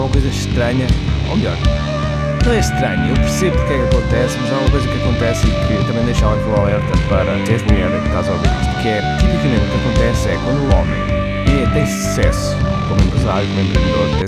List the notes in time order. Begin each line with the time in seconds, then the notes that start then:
Already playing: G1 G2 C3 D3 G3 C4 D4 G4
0.13 kick, floor tom
0.51 E1, floor tom
0.89 kick, snare
1.08 C#2, floor tom
1.26 G2 D3 G3
1.62 D2 D3 F#3 A3 F#4 D5, kick, floor tom
1.67 D4
2.03 floor tom
2.39 C2 F#5, kick, snare
2.60 floor tom
2.97 D2
3.14 D5, kick, floor tom
3.52 C2 C5, floor tom
3.92 kick, snare
4.11 D3, floor tom
4.27 A3 D4 D5
4.32 D3
4.65 G1 G2 D3 G3 G4 D5, kick, floor tom
5.05 floor tom
5.21 E5
5.41 E1 D5, kick, snare
5.62 floor tom
5.81 mid tom
6.01 G1
6.15 C5, kick, floor tom
6.57 E1, floor tom, mid tom
6.90 C5
6.94 kick, snare, mid tom
7.12 G2, floor tom
7.30 D3 G3 B4
7.34 G2
7.50 mid tom
7.68 D2 D3 F#3 A3 D4 F#4 D5, kick, floor tom
8.06 floor tom
8.44 C2 F#5, kick, snare
8.63 floor tom
9.03 D2
9.18 D5, kick, floor tom
9.55 C5, floor tom
9.59 C2
9.96 kick, snare
10.14 A1, floor tom
10.29 D4 D5
10.35 D3 A3
10.69 G1 G2 D3 G3 C4 G4 D5, kick, floor tom
10.74 G3
11.09 floor tom
11.46 E1 E5, kick, snare
11.66 floor tom
12.04 G1
12.23 D5, kick, floor tom
12.61 E1, floor tom
12.99 kick, snare
13.17 G2, floor tom
13.36 G2 D3 G3
13.73 D2 D3 F#3 A3 C4 D4 F#4 C5, kick, floor tom
14.12 B4, floor tom